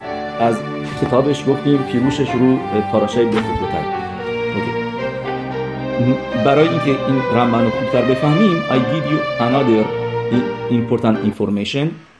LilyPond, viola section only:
\new Staff \with { instrumentName = "Viola section" } { \time 6/8 \key d \major \tempo 4. = 75 << { d'8 d'8 d'8 d'8 d'8 d'8 | \key g \minor g8 d8 f8 g4 bes8 | a8 g8 fis8 bes4. | ees'2. |
d'4. ees'4. | r4 d'16 r4 r16 d'16 r16 | r4 d'16 r4 r16 d'16 r16 | } \\ { a8 a8 a8 a8 a8 a8 | r2. | r2. | g2.~ |
g4. c'4. | r4 a16 r4 r16 a16 r16 | r4 g16 r4 r16 g16 r16 | } >> }